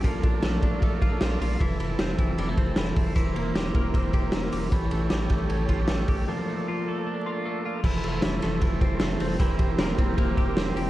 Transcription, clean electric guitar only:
X:1
M:4/4
L:1/16
Q:1/4=154
K:F
V:1 name="Clean electric guitar"
F,2 D2 A,2 D2 A,2 F2 C D F2 | E,2 E,2 C2 E,2 G, A, C2 E,2 C2 | E,2 B,2 G2 B,2 C2 G2 B,2 G2 | E,2 A,2 G2 A,2 ^C2 F G A,2 G2 |
F,2 A,2 F2 A,2 D2 F2 A,2 F2 | E,2 A,2 E,2 A,2 E,2 C2 A,2 C2 | E,2 C2 B,2 C2 B,2 G2 C2 G2 |]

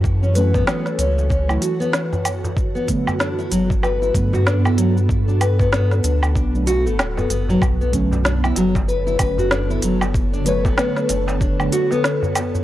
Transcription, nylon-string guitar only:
X:1
M:4/4
L:1/16
Q:"Swing 16ths" 1/4=95
K:Bm
V:1 name="Nylon-string guitar"
z C B B, B, z C2 C2 F B, z4 | z B, z2 D E F, z B E B F D E F, z | z D B B, B, z D2 D z F A, z B, B, F, | z B, z2 D E F, z B E B F D E F, z |
z D B B, B, z D2 D2 F B, z4 |]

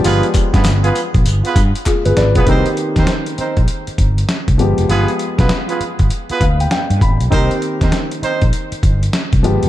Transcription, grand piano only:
X:1
M:4/4
L:1/16
Q:"Swing 16ths" 1/4=99
K:Cm
V:1 name="Grand piano"
z12 [FA] [A=B] [Bd] [AB]- | [A=B] z12 z3 | z8 z2 f g g2 =b2 | z16 |]
V:2 name="Grand piano"
[F,A,=B,DG]12- [F,A,B,DG]2 z2 | [E,B,CG]12- [E,B,CG]2 [F,A,=B,G]2- | [F,A,=B,G]12- [F,A,B,G]2 z2 | [E,B,CG]12- [E,B,CG]2 [F,A,=B,G]2 |]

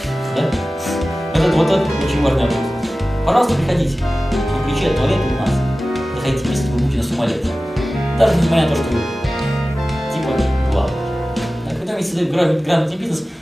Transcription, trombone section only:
X:1
M:4/4
L:1/8
Q:"Swing" 1/4=122
K:Flyd
V:1 name="Trombone section"
[G,B,E]2 [B,EG]2 [B,EG] [B,,E,A,]2 [_B,,E,_A,]- | [_B,,E,_A,] [_B,EG]2 [G,B,E]4 z | [_A,CF] [C_E_A]2 [C,_E,A,]3 [A,CF] [^F,_B,E]- | [^F,_B,_E]2 z4 [F,A,D]2 |
[_A,_B,F]2 [_B,,F,A,]2 [B,,F,A,] [B,,F,B,]2 [C,F,=A,]- | [C,F,A,] [A,CG]2 [F,B,F]4 z |]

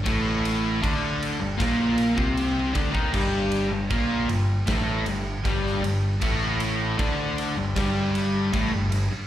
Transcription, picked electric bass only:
X:1
M:4/4
L:1/16
Q:1/4=78
K:Gm
V:1 name="Picked electric bass" clef=bass
A,,,4 D,,3 G,,, B,,,3 C,,3 D,, E,, | G,,,3 G,,, B,,,2 G,,,2 A,,,2 G,,,2 G,,,2 G,,,2 | A,,,4 D,,3 G,,, G,,,4 A,,, G,,, G,,, z |]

